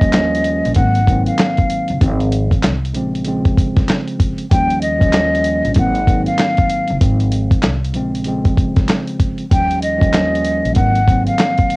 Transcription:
Already playing: D#2 D#5
0.00 F3 G3 A#3 C#4, kick, closed hi-hat
0.13 D#2 F3 G3 A#3, snare, clap, closed hi-hat
0.17 C#4
0.35 closed hi-hat
0.44 closed hi-hat
0.65 A#1, closed hi-hat
0.75 G#1 G#2 D#3 F#3 F#5, kick, closed hi-hat
0.79 A#3 C4
0.95 closed hi-hat
1.07 G#2 D#3 F#3 A#3 C4, kick, closed hi-hat
1.26 F5, closed hi-hat
1.38 snare, clap, closed hi-hat
1.57 kick, closed hi-hat
1.70 closed hi-hat
1.88 F#1, closed hi-hat
2.00 G#1 G#2 D#3 F3 G#3 C4, kick, closed hi-hat
2.20 closed hi-hat
2.32 closed hi-hat
2.51 kick, closed hi-hat
2.63 C2, snare, clap, closed hi-hat
2.85 closed hi-hat
2.94 A#1 C#3 F3 G#3 C4, closed hi-hat
3.15 closed hi-hat
3.25 C#3 F3 G#3 C4, closed hi-hat
3.45 kick, closed hi-hat
3.57 kick, closed hi-hat
3.76 kick, snare, closed hi-hat
3.88 snare, clap, closed hi-hat
4.08 closed hi-hat
4.20 kick, closed hi-hat
4.38 closed hi-hat
4.51 D#2 F3 G3 A#3 C#4 G5, kick, closed hi-hat
4.70 closed hi-hat
4.82 D#5, closed hi-hat
4.97 D#2 F3 G3 A#3 C#4, kick
5.02 closed hi-hat
5.13 D#2 F3 G3 A#3, snare, clap, closed hi-hat
5.17 C#4
5.35 closed hi-hat
5.44 closed hi-hat
5.65 A#1, closed hi-hat
5.74 G#1 G#2 D#3 F#3 A#3 F#5, kick, closed hi-hat
5.79 C4
5.95 closed hi-hat
6.07 G#2 D#3 F#3 A#3 C4, kick, closed hi-hat
6.26 F5, closed hi-hat
6.38 snare, clap, closed hi-hat
6.57 kick, closed hi-hat
6.70 closed hi-hat
6.88 F#1, closed hi-hat
7.00 G#1 G#2 D#3 F3 G#3 C4, kick, closed hi-hat
7.20 closed hi-hat
7.32 closed hi-hat
7.51 kick, closed hi-hat
7.63 C2, snare, clap, closed hi-hat
7.85 closed hi-hat
7.93 A#1 C#3 F3 G#3 C4, closed hi-hat
8.15 closed hi-hat
8.24 C#3 F3 G#3 C4, closed hi-hat
8.45 kick, closed hi-hat
8.57 kick, closed hi-hat
8.76 kick, snare, closed hi-hat
8.88 snare, clap, closed hi-hat
9.08 closed hi-hat
9.20 kick, closed hi-hat
9.38 closed hi-hat
9.51 D#2 F3 G3 A#3 C#4 G5, kick, closed hi-hat
9.71 closed hi-hat
9.82 D#5, closed hi-hat
9.97 D#2 F3 G3 A#3 C#4
10.01 kick, closed hi-hat
10.13 D#2 F3 G3 A#3 C#4, snare, clap, closed hi-hat
10.35 closed hi-hat
10.45 closed hi-hat
10.65 A#1, closed hi-hat
10.75 G#1 G#2 D#3 F#3 A#3 C4 F#5, kick, closed hi-hat
10.95 closed hi-hat
11.08 G#2 D#3 F#3 A#3 C4, kick, closed hi-hat
11.27 F5, closed hi-hat
11.38 snare, clap, closed hi-hat
11.58 kick, closed hi-hat
11.70 closed hi-hat

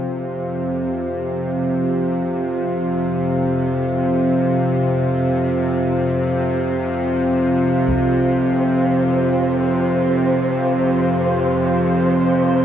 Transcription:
Already playing: F2 C3 C4 F4 C5 F5
7.88 C5, taiko

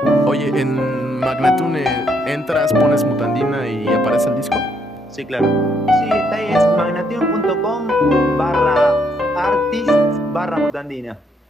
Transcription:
0.02 C3 A3 D5
0.07 D3 E4
0.53 G4
0.78 C5
1.22 E5
1.40 F#3 C4 E4
1.44 F#5
1.86 G5
2.07 E5
2.52 D#5
2.70 A#2 G#3
2.75 C4 D4 D5
2.81 G5
3.23 F4
3.41 G#4
3.85 G#3 A#3 C4 F4 C5
4.10 D5
4.52 G5
5.39 A2 E3 G3 C4 D4 G4
5.43 G5
5.88 F#5
6.11 E5
6.49 E3 A3 F#5
6.55 D5
6.78 C5
7.21 E4
7.44 G4
7.89 B4
8.01 D2 D3
8.08 C4 F#4 C5
8.54 B4
8.76 D5
9.19 C5
9.44 B4
9.86 D3 A3 E4 D5
10.56 D4

